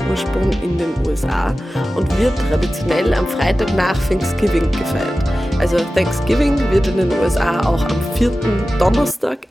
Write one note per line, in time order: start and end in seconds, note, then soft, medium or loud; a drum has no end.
0.00 0.13 C2 loud
0.00 0.17 F3 loud
0.00 0.20 A#3 medium
0.00 0.17 C4 medium
0.00 0.17 D4 medium
0.00 0.20 D4 medium
0.00 0.20 F4 medium
0.00 0.18 G4 loud
0.00 0.20 A#4 loud
0.00 1.24 A#4 loud
0.00 closed hi-hat medium
0.17 1.05 F3 medium
0.17 1.05 C4 medium
0.17 1.05 D4 medium
0.17 1.05 G4 loud
0.26 0.47 A#3 medium
0.26 0.46 D4 medium
0.26 0.47 F4 medium
0.26 0.47 A#4 medium
0.26 kick medium
0.26 closed hi-hat medium
0.43 0.50 C2 medium
0.43 kick loud
0.43 closed hi-hat medium
0.52 snare loud
0.52 closed hi-hat medium
0.70 0.77 D2 medium
0.79 0.99 A#3 medium
0.79 0.99 D4 medium
0.79 0.99 F4 medium
0.79 0.99 A#4 medium
0.79 open hi-hat medium
0.96 1.03 C2 medium
0.96 kick medium
0.96 closed hi-hat soft
1.05 kick medium
1.05 closed hi-hat medium
1.23 1.29 C3 medium
1.23 1.66 F3 medium
1.23 1.66 C4 medium
1.23 1.66 D4 medium
1.23 1.67 A#4 medium
1.31 kick loud
1.31 snare medium
1.31 closed hi-hat medium
1.49 1.55 C3 medium
1.49 closed hi-hat medium
1.58 closed hi-hat medium
1.58 high tom medium
1.75 1.82 C3 medium
1.75 1.79 E3 medium
1.75 2.09 C4 medium
1.75 2.09 D4 medium
1.75 2.11 A#4 loud
1.75 mid tom medium
1.81 2.13 F3 medium
1.81 mid tom medium
1.81 open hi-hat medium
2.01 2.08 C2 medium
2.01 closed hi-hat medium
2.01 floor tom medium
2.10 2.29 F1 loud
2.10 9.11 D3 medium
2.10 9.11 F3 medium
2.10 2.31 A3 loud
2.10 6.01 C4 medium
2.10 2.82 C4 medium
2.10 2.31 D4 medium
2.10 2.82 D4 medium
2.10 6.01 F4 medium
2.10 2.31 F4 medium
2.10 2.82 F4 medium
2.10 9.11 A4 medium
2.10 2.31 A4 loud
2.10 2.82 A4 medium
2.10 2.83 D5 loud
2.10 kick loud
2.10 closed hi-hat medium
2.10 crash loud
2.10 tambourine medium
2.28 closed hi-hat medium
2.36 2.57 A3 medium
2.36 2.57 D4 medium
2.36 2.57 F4 medium
2.36 2.57 A4 medium
2.36 kick medium
2.36 closed hi-hat medium
2.36 tambourine medium
2.54 2.60 G1 medium
2.54 kick loud
2.54 closed hi-hat medium
2.63 snare loud
2.63 closed hi-hat medium
2.63 tambourine loud
2.80 2.87 A1 medium
2.80 closed hi-hat medium
2.89 3.10 A3 medium
2.89 3.13 C4 loud
2.89 3.10 D4 medium
2.89 3.13 D4 medium
2.89 3.10 F4 medium
2.89 3.13 F4 medium
2.89 3.10 A4 medium
2.89 3.14 A4 medium
2.89 3.14 D5 loud
2.89 open hi-hat medium
3.06 3.13 F1 medium
3.06 kick loud
3.06 closed hi-hat medium
3.15 3.53 C4 medium
3.15 3.53 D4 medium
3.15 3.53 F4 medium
3.15 3.53 A4 medium
3.15 3.53 C5 medium
3.15 closed hi-hat medium
3.15 tambourine medium
3.32 closed hi-hat medium
3.41 3.61 A1 loud
3.41 kick loud
3.41 snare medium
3.41 closed hi-hat medium
3.41 tambourine medium
3.59 4.47 C4 medium
3.59 4.47 D4 medium
3.59 4.47 F4 medium
3.59 3.64 G#4 medium
3.59 4.48 F5 loud
3.59 closed hi-hat medium
3.67 3.81 F1 medium
3.67 4.51 A4 medium
3.67 snare loud
3.67 closed hi-hat medium
3.67 tambourine loud
3.85 closed hi-hat medium
3.94 4.07 C2 medium
3.94 kick medium
3.94 open hi-hat medium
3.94 tambourine medium
4.12 closed hi-hat medium
4.21 4.40 F1 loud
4.21 4.42 A3 medium
4.21 4.41 D4 medium
4.21 4.41 F4 medium
4.21 4.42 A4 loud
4.21 closed hi-hat medium
4.21 tambourine medium
4.38 closed hi-hat medium
4.47 4.68 A3 medium
4.47 4.68 D4 medium
4.47 4.68 F4 medium
4.47 4.68 A4 medium
4.47 kick medium
4.47 closed hi-hat medium
4.47 tambourine medium
4.64 4.71 F1 medium
4.64 kick loud
4.64 closed hi-hat medium
4.73 4.98 C4 medium
4.73 4.98 D4 medium
4.73 4.98 F4 medium
4.73 4.98 A4 medium
4.73 4.98 E5 loud
4.73 snare loud
4.73 closed hi-hat medium
4.73 tambourine loud
4.90 4.98 G1 loud
4.90 closed hi-hat medium
4.99 5.21 A3 medium
4.99 5.24 C4 medium
4.99 5.20 D4 medium
4.99 5.24 D4 medium
4.99 5.20 F4 medium
4.99 5.24 F4 medium
4.99 5.21 A4 medium
4.99 5.24 A4 medium
4.99 5.24 F5 loud
4.99 open hi-hat medium
5.17 5.24 F1 loud
5.17 kick loud
5.17 closed hi-hat medium
5.26 5.38 F1 loud
5.26 5.74 C4 medium
5.26 5.74 D4 medium
5.26 5.75 F4 medium
5.26 5.35 G#4 medium
5.26 5.53 E5 loud
5.26 kick medium
5.26 closed hi-hat medium
5.26 tambourine medium
5.34 5.78 A4 medium
5.43 closed hi-hat medium
5.52 5.65 F2 loud
5.52 5.69 D6 medium
5.52 kick loud
5.52 snare medium
5.52 closed hi-hat medium
5.52 tambourine medium
5.69 5.79 C6 medium
5.69 closed hi-hat medium
5.78 5.95 A5 medium
5.78 snare loud
5.78 closed hi-hat medium
5.78 tambourine loud
5.95 6.03 F2 medium
5.95 6.21 F5 medium
5.95 closed hi-hat medium
6.05 6.44 A#1 loud
6.05 9.11 A#3 medium
6.05 7.01 A#3 medium
6.05 7.01 D4 medium
6.05 9.11 F4 medium
6.05 7.01 F4 medium
6.05 7.01 A4 medium
6.05 7.01 D5 loud
6.05 open hi-hat medium
6.05 tambourine medium
6.22 closed hi-hat medium
6.31 6.52 A3 medium
6.31 6.52 A#3 loud
6.31 6.52 D4 medium
6.31 6.52 A4 loud
6.31 kick loud
6.31 closed hi-hat medium
6.31 tambourine medium
6.48 closed hi-hat medium
6.57 6.78 A3 medium
6.57 6.78 A#3 medium
6.57 6.78 D4 medium
6.57 6.78 A4 medium
6.57 kick medium
6.57 closed hi-hat medium
6.57 tambourine medium
6.75 6.82 A#1 medium
6.75 kick loud
6.75 closed hi-hat medium
6.84 6.91 C2 soft
6.84 snare loud
6.84 closed hi-hat medium
6.84 tambourine loud
7.01 7.08 C2 medium
7.01 closed hi-hat medium
7.10 7.31 A3 medium
7.10 7.31 A#3 medium
7.10 7.34 A#3 loud
7.10 7.31 D4 medium
7.10 7.35 D4 medium
7.10 7.35 F4 medium
7.10 7.31 A4 medium
7.10 7.35 A4 medium
7.10 7.35 D5 loud
7.10 open hi-hat medium
7.27 7.34 D2 loud
7.27 kick loud
7.27 closed hi-hat medium
7.36 7.74 A#3 medium
7.36 7.74 D4 medium
7.36 7.74 F4 medium
7.36 7.74 A4 medium
7.36 7.74 F5 medium
7.36 closed hi-hat medium
7.36 tambourine medium
7.54 closed hi-hat medium
7.63 7.82 A#1 loud
7.63 kick loud
7.63 snare medium
7.63 closed hi-hat medium
7.63 tambourine medium
7.80 8.68 A#3 loud
7.80 8.68 D4 medium
7.80 8.68 F4 medium
7.80 8.68 A4 medium
7.80 8.68 D5 loud
7.80 closed hi-hat medium
7.89 8.02 D2 medium
7.89 snare loud
7.89 closed hi-hat medium
7.89 tambourine loud
8.06 closed hi-hat medium
8.15 8.28 F1 medium
8.15 kick medium
8.15 open hi-hat medium
8.15 tambourine medium
8.33 closed hi-hat medium
8.41 8.61 A#1 loud
8.41 8.62 A3 medium
8.41 8.62 A#3 medium
8.41 8.62 D4 medium
8.41 8.62 A4 loud
8.41 closed hi-hat medium
8.41 tambourine medium
8.59 closed hi-hat medium
8.68 8.89 A3 medium
8.68 8.89 A#3 medium
8.68 8.89 D4 medium
8.68 8.89 A4 medium
8.68 kick medium
8.68 closed hi-hat medium
8.68 tambourine medium
8.85 8.92 A#1 medium
8.85 kick loud
8.85 closed hi-hat medium
8.94 9.11 A#3 medium
8.94 9.11 D4 medium
8.94 9.11 F4 medium
8.94 9.11 A4 medium
8.94 9.11 D5 loud
8.94 snare loud
8.94 closed hi-hat medium
8.94 tambourine loud